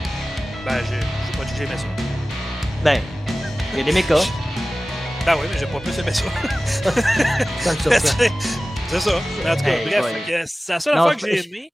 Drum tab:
CC |xxxxxxxx|xxxxxxxx|xxxxxxxx|xxxxxx--|
SD |--o---o-|--o---o-|--o---o-|--o-----|
BD |oo-oo---|oo-oo---|oo-oo---|oo-oo---|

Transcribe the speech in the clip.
Ben, j'ai pas dit que j'aimais ça. Ben, il y a des mechas. Ben oui, mais j'ai pas plus aimé ça. ça me surprend. c'est ça. Mais en tout cas, Hey, bref, que c'est la seule Non, fois que j'ai aimé.